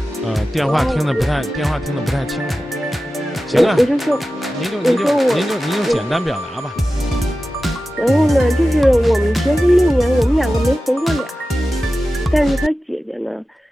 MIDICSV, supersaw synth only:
0, 0, Header, 1, 2, 480
1, 0, Start_track
1, 0, Key_signature, -2, "minor"
1, 0, Tempo, 428571
1, 1844, Time_signature, 4, 2, 24, 8
1, 14186, End_track
2, 0, Start_track
2, 0, Title_t, "Supersaw synth"
2, 0, Program_c, 0, 81
2, 0, Note_on_c, 0, 53, 74
2, 0, Note_on_c, 0, 58, 69
2, 0, Note_on_c, 0, 62, 69
2, 0, Note_on_c, 0, 67, 67
2, 0, Note_on_c, 0, 74, 82
2, 260, Note_off_c, 0, 53, 0
2, 260, Note_off_c, 0, 58, 0
2, 260, Note_off_c, 0, 62, 0
2, 260, Note_off_c, 0, 67, 0
2, 260, Note_off_c, 0, 74, 0
2, 290, Note_on_c, 0, 58, 70
2, 290, Note_on_c, 0, 62, 76
2, 291, Note_on_c, 0, 53, 82
2, 291, Note_on_c, 0, 67, 74
2, 291, Note_on_c, 0, 74, 89
2, 376, Note_off_c, 0, 53, 0
2, 376, Note_off_c, 0, 58, 0
2, 376, Note_off_c, 0, 62, 0
2, 376, Note_off_c, 0, 74, 0
2, 377, Note_off_c, 0, 67, 0
2, 403, Note_on_c, 0, 79, 88
2, 404, Note_on_c, 0, 53, 78
2, 404, Note_on_c, 0, 58, 71
2, 404, Note_on_c, 0, 62, 71
2, 404, Note_on_c, 0, 67, 72
2, 506, Note_off_c, 0, 53, 0
2, 506, Note_off_c, 0, 58, 0
2, 506, Note_off_c, 0, 62, 0
2, 506, Note_off_c, 0, 67, 0
2, 506, Note_off_c, 0, 79, 0
2, 882, Note_on_c, 0, 53, 75
2, 882, Note_on_c, 0, 58, 70
2, 882, Note_on_c, 0, 67, 71
2, 883, Note_on_c, 0, 62, 73
2, 883, Note_on_c, 0, 77, 90
2, 986, Note_off_c, 0, 53, 0
2, 986, Note_off_c, 0, 58, 0
2, 986, Note_off_c, 0, 62, 0
2, 986, Note_off_c, 0, 67, 0
2, 986, Note_off_c, 0, 77, 0
2, 1363, Note_on_c, 0, 53, 96
2, 1363, Note_on_c, 0, 58, 89
2, 1363, Note_on_c, 0, 62, 91
2, 1363, Note_on_c, 0, 77, 105
2, 1364, Note_on_c, 0, 67, 87
2, 1576, Note_off_c, 0, 53, 0
2, 1576, Note_off_c, 0, 58, 0
2, 1576, Note_off_c, 0, 62, 0
2, 1576, Note_off_c, 0, 67, 0
2, 1576, Note_off_c, 0, 77, 0
2, 1602, Note_on_c, 0, 53, 81
2, 1602, Note_on_c, 0, 62, 75
2, 1603, Note_on_c, 0, 60, 72
2, 1603, Note_on_c, 0, 69, 75
2, 1603, Note_on_c, 0, 79, 89
2, 1699, Note_off_c, 0, 62, 0
2, 1700, Note_off_c, 0, 53, 0
2, 1700, Note_off_c, 0, 60, 0
2, 1700, Note_off_c, 0, 69, 0
2, 1700, Note_off_c, 0, 79, 0
2, 1729, Note_on_c, 0, 53, 84
2, 1729, Note_on_c, 0, 60, 79
2, 1729, Note_on_c, 0, 62, 80
2, 1729, Note_on_c, 0, 69, 80
2, 1729, Note_on_c, 0, 72, 94
2, 2179, Note_off_c, 0, 53, 0
2, 2179, Note_off_c, 0, 60, 0
2, 2179, Note_off_c, 0, 62, 0
2, 2179, Note_off_c, 0, 69, 0
2, 2179, Note_off_c, 0, 72, 0
2, 2210, Note_on_c, 0, 60, 81
2, 2210, Note_on_c, 0, 62, 78
2, 2210, Note_on_c, 0, 74, 93
2, 2211, Note_on_c, 0, 53, 83
2, 2211, Note_on_c, 0, 69, 78
2, 2296, Note_off_c, 0, 53, 0
2, 2296, Note_off_c, 0, 60, 0
2, 2296, Note_off_c, 0, 62, 0
2, 2296, Note_off_c, 0, 69, 0
2, 2296, Note_off_c, 0, 74, 0
2, 2322, Note_on_c, 0, 53, 92
2, 2322, Note_on_c, 0, 60, 83
2, 2322, Note_on_c, 0, 62, 83
2, 2322, Note_on_c, 0, 69, 83
2, 2322, Note_on_c, 0, 77, 99
2, 3015, Note_off_c, 0, 53, 0
2, 3015, Note_off_c, 0, 60, 0
2, 3015, Note_off_c, 0, 69, 0
2, 3015, Note_off_c, 0, 77, 0
2, 3016, Note_off_c, 0, 62, 0
2, 3042, Note_on_c, 0, 53, 97
2, 3042, Note_on_c, 0, 62, 87
2, 3042, Note_on_c, 0, 74, 104
2, 3043, Note_on_c, 0, 60, 88
2, 3043, Note_on_c, 0, 69, 89
2, 3379, Note_off_c, 0, 62, 0
2, 3379, Note_off_c, 0, 74, 0
2, 3380, Note_off_c, 0, 53, 0
2, 3380, Note_off_c, 0, 60, 0
2, 3380, Note_off_c, 0, 69, 0
2, 3411, Note_on_c, 0, 53, 98
2, 3411, Note_on_c, 0, 60, 88
2, 3411, Note_on_c, 0, 62, 86
2, 3411, Note_on_c, 0, 69, 86
2, 3411, Note_on_c, 0, 77, 106
2, 3496, Note_off_c, 0, 53, 0
2, 3496, Note_off_c, 0, 62, 0
2, 3496, Note_off_c, 0, 77, 0
2, 3497, Note_off_c, 0, 60, 0
2, 3497, Note_off_c, 0, 69, 0
2, 3523, Note_on_c, 0, 53, 104
2, 3523, Note_on_c, 0, 60, 89
2, 3523, Note_on_c, 0, 62, 91
2, 3523, Note_on_c, 0, 69, 90
2, 3523, Note_on_c, 0, 74, 108
2, 3736, Note_off_c, 0, 53, 0
2, 3736, Note_off_c, 0, 60, 0
2, 3736, Note_off_c, 0, 62, 0
2, 3736, Note_off_c, 0, 69, 0
2, 3736, Note_off_c, 0, 74, 0
2, 3762, Note_on_c, 0, 63, 62
2, 3763, Note_on_c, 0, 55, 70
2, 3763, Note_on_c, 0, 60, 62
2, 3763, Note_on_c, 0, 70, 64
2, 3763, Note_on_c, 0, 75, 76
2, 4100, Note_off_c, 0, 55, 0
2, 4100, Note_off_c, 0, 60, 0
2, 4100, Note_off_c, 0, 63, 0
2, 4100, Note_off_c, 0, 70, 0
2, 4100, Note_off_c, 0, 75, 0
2, 4129, Note_on_c, 0, 55, 76
2, 4129, Note_on_c, 0, 60, 68
2, 4129, Note_on_c, 0, 70, 71
2, 4129, Note_on_c, 0, 75, 83
2, 4130, Note_on_c, 0, 63, 68
2, 4216, Note_off_c, 0, 55, 0
2, 4216, Note_off_c, 0, 60, 0
2, 4216, Note_off_c, 0, 63, 0
2, 4216, Note_off_c, 0, 70, 0
2, 4216, Note_off_c, 0, 75, 0
2, 4242, Note_on_c, 0, 55, 74
2, 4242, Note_on_c, 0, 60, 67
2, 4242, Note_on_c, 0, 63, 68
2, 4242, Note_on_c, 0, 70, 66
2, 4242, Note_on_c, 0, 79, 85
2, 4345, Note_off_c, 0, 60, 0
2, 4346, Note_off_c, 0, 55, 0
2, 4346, Note_off_c, 0, 63, 0
2, 4346, Note_off_c, 0, 70, 0
2, 4346, Note_off_c, 0, 79, 0
2, 4723, Note_on_c, 0, 63, 65
2, 4724, Note_on_c, 0, 55, 73
2, 4724, Note_on_c, 0, 60, 66
2, 4724, Note_on_c, 0, 70, 65
2, 4724, Note_on_c, 0, 75, 79
2, 5060, Note_off_c, 0, 55, 0
2, 5060, Note_off_c, 0, 60, 0
2, 5060, Note_off_c, 0, 63, 0
2, 5060, Note_off_c, 0, 70, 0
2, 5060, Note_off_c, 0, 75, 0
2, 5090, Note_on_c, 0, 55, 75
2, 5090, Note_on_c, 0, 60, 70
2, 5090, Note_on_c, 0, 63, 71
2, 5090, Note_on_c, 0, 70, 66
2, 5091, Note_on_c, 0, 75, 79
2, 5176, Note_off_c, 0, 55, 0
2, 5176, Note_off_c, 0, 60, 0
2, 5176, Note_off_c, 0, 63, 0
2, 5176, Note_off_c, 0, 70, 0
2, 5176, Note_off_c, 0, 75, 0
2, 5204, Note_on_c, 0, 55, 80
2, 5204, Note_on_c, 0, 60, 75
2, 5204, Note_on_c, 0, 79, 88
2, 5205, Note_on_c, 0, 63, 74
2, 5205, Note_on_c, 0, 70, 72
2, 5307, Note_off_c, 0, 55, 0
2, 5307, Note_off_c, 0, 60, 0
2, 5307, Note_off_c, 0, 63, 0
2, 5307, Note_off_c, 0, 70, 0
2, 5307, Note_off_c, 0, 79, 0
2, 5682, Note_on_c, 0, 75, 83
2, 5683, Note_on_c, 0, 55, 73
2, 5683, Note_on_c, 0, 60, 70
2, 5683, Note_on_c, 0, 63, 68
2, 5683, Note_on_c, 0, 69, 68
2, 6020, Note_off_c, 0, 55, 0
2, 6020, Note_off_c, 0, 60, 0
2, 6020, Note_off_c, 0, 63, 0
2, 6020, Note_off_c, 0, 69, 0
2, 6020, Note_off_c, 0, 75, 0
2, 6050, Note_on_c, 0, 60, 74
2, 6050, Note_on_c, 0, 63, 75
2, 6050, Note_on_c, 0, 69, 72
2, 6051, Note_on_c, 0, 55, 80
2, 6051, Note_on_c, 0, 75, 87
2, 6136, Note_off_c, 0, 55, 0
2, 6136, Note_off_c, 0, 60, 0
2, 6136, Note_off_c, 0, 63, 0
2, 6136, Note_off_c, 0, 69, 0
2, 6136, Note_off_c, 0, 75, 0
2, 6163, Note_on_c, 0, 60, 68
2, 6163, Note_on_c, 0, 63, 65
2, 6163, Note_on_c, 0, 69, 66
2, 6163, Note_on_c, 0, 75, 78
2, 6164, Note_on_c, 0, 55, 71
2, 6500, Note_off_c, 0, 55, 0
2, 6500, Note_off_c, 0, 60, 0
2, 6500, Note_off_c, 0, 63, 0
2, 6500, Note_off_c, 0, 69, 0
2, 6500, Note_off_c, 0, 75, 0
2, 6529, Note_on_c, 0, 55, 80
2, 6529, Note_on_c, 0, 60, 74
2, 6529, Note_on_c, 0, 63, 71
2, 6529, Note_on_c, 0, 69, 72
2, 6529, Note_on_c, 0, 75, 89
2, 6615, Note_off_c, 0, 60, 0
2, 6615, Note_off_c, 0, 63, 0
2, 6615, Note_off_c, 0, 69, 0
2, 6615, Note_off_c, 0, 75, 0
2, 6616, Note_off_c, 0, 55, 0
2, 7602, Note_on_c, 0, 53, 73
2, 7602, Note_on_c, 0, 58, 69
2, 7602, Note_on_c, 0, 62, 69
2, 7602, Note_on_c, 0, 67, 69
2, 7602, Note_on_c, 0, 74, 80
2, 7939, Note_off_c, 0, 53, 0
2, 7939, Note_off_c, 0, 58, 0
2, 7939, Note_off_c, 0, 62, 0
2, 7939, Note_off_c, 0, 67, 0
2, 7939, Note_off_c, 0, 74, 0
2, 7970, Note_on_c, 0, 53, 83
2, 7970, Note_on_c, 0, 58, 76
2, 7970, Note_on_c, 0, 62, 77
2, 7970, Note_on_c, 0, 67, 75
2, 7970, Note_on_c, 0, 74, 90
2, 8056, Note_off_c, 0, 53, 0
2, 8056, Note_off_c, 0, 58, 0
2, 8056, Note_off_c, 0, 62, 0
2, 8056, Note_off_c, 0, 67, 0
2, 8056, Note_off_c, 0, 74, 0
2, 8082, Note_on_c, 0, 67, 73
2, 8083, Note_on_c, 0, 53, 81
2, 8083, Note_on_c, 0, 58, 78
2, 8083, Note_on_c, 0, 62, 76
2, 8083, Note_on_c, 0, 79, 92
2, 8186, Note_off_c, 0, 53, 0
2, 8186, Note_off_c, 0, 58, 0
2, 8186, Note_off_c, 0, 62, 0
2, 8186, Note_off_c, 0, 67, 0
2, 8186, Note_off_c, 0, 79, 0
2, 8562, Note_on_c, 0, 58, 71
2, 8562, Note_on_c, 0, 62, 73
2, 8562, Note_on_c, 0, 67, 75
2, 8562, Note_on_c, 0, 77, 89
2, 8563, Note_on_c, 0, 53, 81
2, 8665, Note_off_c, 0, 67, 0
2, 8666, Note_off_c, 0, 53, 0
2, 8666, Note_off_c, 0, 58, 0
2, 8666, Note_off_c, 0, 62, 0
2, 8666, Note_off_c, 0, 77, 0
2, 9042, Note_on_c, 0, 53, 97
2, 9042, Note_on_c, 0, 58, 90
2, 9042, Note_on_c, 0, 62, 92
2, 9042, Note_on_c, 0, 67, 91
2, 9042, Note_on_c, 0, 77, 109
2, 9255, Note_off_c, 0, 58, 0
2, 9256, Note_off_c, 0, 53, 0
2, 9256, Note_off_c, 0, 62, 0
2, 9256, Note_off_c, 0, 67, 0
2, 9256, Note_off_c, 0, 77, 0
2, 9283, Note_on_c, 0, 53, 83
2, 9283, Note_on_c, 0, 60, 76
2, 9283, Note_on_c, 0, 62, 75
2, 9283, Note_on_c, 0, 69, 77
2, 9283, Note_on_c, 0, 79, 91
2, 9380, Note_off_c, 0, 53, 0
2, 9380, Note_off_c, 0, 60, 0
2, 9380, Note_off_c, 0, 62, 0
2, 9380, Note_off_c, 0, 69, 0
2, 9380, Note_off_c, 0, 79, 0
2, 9410, Note_on_c, 0, 53, 87
2, 9410, Note_on_c, 0, 60, 80
2, 9410, Note_on_c, 0, 62, 83
2, 9410, Note_on_c, 0, 69, 79
2, 9411, Note_on_c, 0, 72, 94
2, 9860, Note_off_c, 0, 53, 0
2, 9860, Note_off_c, 0, 60, 0
2, 9860, Note_off_c, 0, 62, 0
2, 9860, Note_off_c, 0, 69, 0
2, 9860, Note_off_c, 0, 72, 0
2, 9891, Note_on_c, 0, 53, 90
2, 9891, Note_on_c, 0, 60, 80
2, 9891, Note_on_c, 0, 62, 77
2, 9891, Note_on_c, 0, 69, 82
2, 9892, Note_on_c, 0, 74, 97
2, 9977, Note_off_c, 0, 53, 0
2, 9977, Note_off_c, 0, 60, 0
2, 9977, Note_off_c, 0, 62, 0
2, 9977, Note_off_c, 0, 69, 0
2, 9977, Note_off_c, 0, 74, 0
2, 10003, Note_on_c, 0, 53, 93
2, 10003, Note_on_c, 0, 60, 86
2, 10003, Note_on_c, 0, 62, 85
2, 10003, Note_on_c, 0, 69, 82
2, 10004, Note_on_c, 0, 77, 106
2, 10696, Note_off_c, 0, 53, 0
2, 10696, Note_off_c, 0, 60, 0
2, 10696, Note_off_c, 0, 62, 0
2, 10696, Note_off_c, 0, 69, 0
2, 10696, Note_off_c, 0, 77, 0
2, 10723, Note_on_c, 0, 53, 97
2, 10723, Note_on_c, 0, 60, 91
2, 10723, Note_on_c, 0, 62, 89
2, 10723, Note_on_c, 0, 69, 86
2, 10723, Note_on_c, 0, 74, 109
2, 11060, Note_off_c, 0, 53, 0
2, 11060, Note_off_c, 0, 60, 0
2, 11060, Note_off_c, 0, 62, 0
2, 11060, Note_off_c, 0, 69, 0
2, 11060, Note_off_c, 0, 74, 0
2, 11090, Note_on_c, 0, 53, 93
2, 11090, Note_on_c, 0, 60, 86
2, 11090, Note_on_c, 0, 62, 88
2, 11090, Note_on_c, 0, 69, 89
2, 11091, Note_on_c, 0, 77, 108
2, 11176, Note_off_c, 0, 53, 0
2, 11176, Note_off_c, 0, 60, 0
2, 11176, Note_off_c, 0, 62, 0
2, 11176, Note_off_c, 0, 69, 0
2, 11176, Note_off_c, 0, 77, 0
2, 11204, Note_on_c, 0, 53, 98
2, 11204, Note_on_c, 0, 60, 91
2, 11204, Note_on_c, 0, 62, 95
2, 11204, Note_on_c, 0, 69, 92
2, 11204, Note_on_c, 0, 74, 109
2, 11416, Note_off_c, 0, 69, 0
2, 11417, Note_off_c, 0, 53, 0
2, 11417, Note_off_c, 0, 60, 0
2, 11417, Note_off_c, 0, 62, 0
2, 11417, Note_off_c, 0, 74, 0
2, 11444, Note_on_c, 0, 55, 72
2, 11444, Note_on_c, 0, 60, 69
2, 11444, Note_on_c, 0, 63, 71
2, 11444, Note_on_c, 0, 70, 68
2, 11444, Note_on_c, 0, 75, 82
2, 11780, Note_off_c, 0, 60, 0
2, 11780, Note_off_c, 0, 63, 0
2, 11780, Note_off_c, 0, 75, 0
2, 11781, Note_off_c, 0, 55, 0
2, 11781, Note_off_c, 0, 70, 0
2, 11810, Note_on_c, 0, 60, 74
2, 11810, Note_on_c, 0, 75, 93
2, 11811, Note_on_c, 0, 55, 81
2, 11811, Note_on_c, 0, 63, 76
2, 11811, Note_on_c, 0, 70, 73
2, 11896, Note_off_c, 0, 55, 0
2, 11896, Note_off_c, 0, 60, 0
2, 11896, Note_off_c, 0, 63, 0
2, 11896, Note_off_c, 0, 70, 0
2, 11896, Note_off_c, 0, 75, 0
2, 11924, Note_on_c, 0, 55, 82
2, 11924, Note_on_c, 0, 60, 75
2, 11924, Note_on_c, 0, 63, 74
2, 11924, Note_on_c, 0, 70, 76
2, 11924, Note_on_c, 0, 79, 90
2, 12027, Note_off_c, 0, 55, 0
2, 12027, Note_off_c, 0, 60, 0
2, 12027, Note_off_c, 0, 63, 0
2, 12027, Note_off_c, 0, 70, 0
2, 12027, Note_off_c, 0, 79, 0
2, 12402, Note_on_c, 0, 55, 80
2, 12402, Note_on_c, 0, 70, 76
2, 12403, Note_on_c, 0, 60, 73
2, 12403, Note_on_c, 0, 63, 75
2, 12403, Note_on_c, 0, 77, 88
2, 12506, Note_off_c, 0, 55, 0
2, 12506, Note_off_c, 0, 60, 0
2, 12506, Note_off_c, 0, 63, 0
2, 12506, Note_off_c, 0, 70, 0
2, 12506, Note_off_c, 0, 77, 0
2, 12882, Note_on_c, 0, 63, 92
2, 12882, Note_on_c, 0, 77, 108
2, 12883, Note_on_c, 0, 55, 102
2, 12883, Note_on_c, 0, 60, 91
2, 12883, Note_on_c, 0, 70, 91
2, 13096, Note_off_c, 0, 55, 0
2, 13096, Note_off_c, 0, 60, 0
2, 13096, Note_off_c, 0, 63, 0
2, 13096, Note_off_c, 0, 70, 0
2, 13096, Note_off_c, 0, 77, 0
2, 13122, Note_on_c, 0, 55, 84
2, 13122, Note_on_c, 0, 60, 78
2, 13122, Note_on_c, 0, 65, 75
2, 13122, Note_on_c, 0, 69, 73
2, 13122, Note_on_c, 0, 79, 92
2, 13219, Note_off_c, 0, 60, 0
2, 13219, Note_off_c, 0, 65, 0
2, 13219, Note_off_c, 0, 69, 0
2, 13219, Note_off_c, 0, 79, 0
2, 13220, Note_off_c, 0, 55, 0
2, 13251, Note_on_c, 0, 55, 91
2, 13251, Note_on_c, 0, 60, 81
2, 13251, Note_on_c, 0, 65, 80
2, 13251, Note_on_c, 0, 69, 80
2, 13251, Note_on_c, 0, 74, 97
2, 13700, Note_off_c, 0, 55, 0
2, 13700, Note_off_c, 0, 60, 0
2, 13700, Note_off_c, 0, 65, 0
2, 13700, Note_off_c, 0, 69, 0
2, 13701, Note_off_c, 0, 74, 0
2, 13731, Note_on_c, 0, 55, 88
2, 13731, Note_on_c, 0, 65, 81
2, 13731, Note_on_c, 0, 69, 81
2, 13731, Note_on_c, 0, 75, 96
2, 13732, Note_on_c, 0, 60, 78
2, 13817, Note_off_c, 0, 55, 0
2, 13817, Note_off_c, 0, 60, 0
2, 13817, Note_off_c, 0, 65, 0
2, 13817, Note_off_c, 0, 69, 0
2, 13817, Note_off_c, 0, 75, 0
2, 13844, Note_on_c, 0, 65, 83
2, 13845, Note_on_c, 0, 55, 90
2, 13845, Note_on_c, 0, 60, 85
2, 13845, Note_on_c, 0, 69, 89
2, 13845, Note_on_c, 0, 77, 101
2, 14186, Note_off_c, 0, 55, 0
2, 14186, Note_off_c, 0, 60, 0
2, 14186, Note_off_c, 0, 65, 0
2, 14186, Note_off_c, 0, 69, 0
2, 14186, Note_off_c, 0, 77, 0
2, 14186, End_track
0, 0, End_of_file